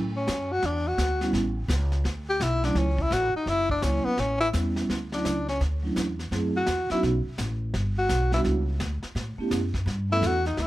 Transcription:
Already playing: A2
0.16 C#4
0.27 F#2, snare, hi-hat pedal
0.52 F#4
0.62 E2 D4, brush sweep, snare
0.88 F#4
0.98 D2, snare, hi-hat pedal
1.21 G3 B3 C#4 E4, snare
1.33 A1, brush sweep, snare
1.68 C#2, snare, hi-hat pedal
1.92 snare
2.04 D2, brush sweep, snare
2.29 G4
2.40 B1 E4, snare, hi-hat pedal
2.63 F#3 A3 C#4 D4 E4, snare
2.75 C#2 C#4, brush sweep, snare
2.98 E4, kick
3.11 A1 F#4, snare, hi-hat pedal
3.34 D#4, muted upright bass stroke
3.46 F#1 E4, brush sweep, snare
3.70 D4, kick
3.82 C#2 F#3 A#3 C#4 E4, snare, hi-hat pedal
4.05 B3, muted upright bass stroke
4.18 A1 C#4, brush sweep, snare
4.41 E4
4.53 E2 G3 B3 C#4 E4, snare, hi-hat pedal
4.76 snare
4.89 D2, brush sweep, snare
5.12 F#3 A3 C#4 D4 E4, snare
5.25 C#2, snare, hi-hat pedal
5.48 C#4, snare
5.60 D2, brush sweep, snare
5.83 F#3 A3 C#4 D4 E4
5.96 E2, snare, hi-hat pedal
6.19 snare
6.31 F#2 F#3 A3 C4 E4 G#4, brush sweep, snare
6.56 F#4
6.66 E2, snare, hi-hat pedal
6.90 F#3 B3 C#4 D#4 E4 F#4, muted upright bass stroke, snare
7.03 B1, brush sweep, snare
7.26 muted upright bass stroke
7.38 A1, snare, hi-hat pedal
7.74 G1, brush sweep, snare
7.98 F#4
8.09 B1, snare, hi-hat pedal
8.32 G3 B3 D4 E4 F#4, snare
8.44 C#2, brush sweep, snare
8.80 D2, snare, hi-hat pedal
9.03 muted upright bass stroke, snare
9.15 A2, brush sweep, snare
9.38 A3 B3 C#4 E4 G4, muted upright bass stroke
9.51 F#2, snare, hi-hat pedal
9.74 kick, snare
9.86 G2, brush sweep, snare
10.10 A3 B3 C#4 E4 A4
10.22 E2, snare, hi-hat pedal
10.27 F#4
10.45 D#4, snare
10.57 D2 E4, brush sweep, snare

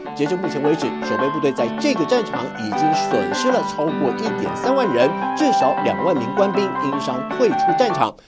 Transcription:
0.04 D2 D3
0.26 D4
0.43 D3 A3 D4 F#4
0.64 D4 G#4
0.81 D3 A3 D4 F#4 A4
1.02 D4 C5
1.19 A1 A2 A3
1.57 D3 A3 D4 F#4
1.78 D4
1.96 D3 A3 D4 F#4
2.17 D4
2.33 G1 G2 D4 D5
2.55 F#5
2.72 D3 G3 B3 G4 G5
2.93 D4 E5
3.10 D3 G3 B3 G4 D5
3.31 B3 D4 G4 C5
3.49 D2 D3 G3 B4
3.87 A1 D3 G3 B3 G4
4.08 B3
4.25 B1 D3 G3 B3 D4 G4 F#5
4.46 G3 D#5
4.63 C2 C3 G3 E5
4.84 C4 F#5
5.01 E3 G3 C4 E4 G5
5.21 C4 E4 G#5
5.38 E3 G3 C4 E4 G5
5.60 C4 A5
5.77 G1 G2 G3 B5
5.99 C4
6.15 B1 G3 B3
6.37 C4 F#5
6.54 C2 C3 G3 E5
6.75 C4 C5
6.92 D2 D3 A3 D5
7.13 E5
7.29 D3 A3 D4 F#4 F#5
7.49 D4 F#4 G5
7.68 D3 A3 D4 F#4 F#5
7.90 A3 D5

